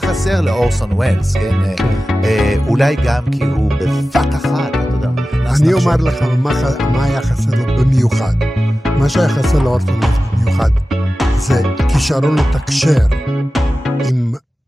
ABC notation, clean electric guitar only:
X:1
M:4/4
L:1/16
Q:1/4=102
K:F#m
V:1 name="Clean electric guitar"
[A,EFc] z2 [A,EFc] [A,EFc] z2 [A,EFc] z [A,EFc] [A,EFc] z [A,EFc] z2 [A,EFc] | [B,EGc] z2 [B,EGc] [B,EGc] z2 [B,EGc] z [B,EGc] [B,EGc] z [B,EGc] z2 [B,EGc] | [B,FAd] z2 [B,FAd] [B,FAd] z2 [B,FAd] z [B,FAd] [B,FAd] z [B,FAd] z2 [CEGc] | [CEGc] z2 [CEGc] [CEGc] z2 [CEGc] z [CEGc] [CEGc] z [CEGc] z2 [CEGc] |
[CEAc] z2 [CEAc] [CEAc] z2 [CEAc] z2 [CEAc] [CEAc] [CEAc] z2 [CEAc] | [B,EGc] z2 [B,EGc] [B,EGc] z2 [B,EGc] z [B,EGc] [B,EGc] z [B,EGc] z2 [B,EGc] |]